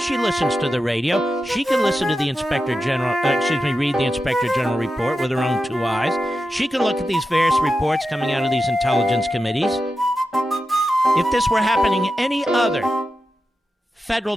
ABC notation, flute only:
X:1
M:4/4
L:1/16
Q:1/4=169
K:Cm
V:1 name="Flute"
F8- F3 z4 z | =B2 c4 A2 G2 E4 F2- | F12- F2 z2 | =B2 c2 E2 E2 F2 F2 G4 |
F12- F2 z2 | =b2 c'4 a2 g2 e4 f2- | f12- f2 z2 | =b2 c'2 c'2 e'2 e'2 c'4 b2- |
=b12 z4 | c'2 z12 z2 |]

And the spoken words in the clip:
She listens to the radio. She can listen to the inspector general, uh, excuse me, read the inspector general report with her own two eyes. She can look at these various reports coming out of these intelligence committees. If this were happening any other federal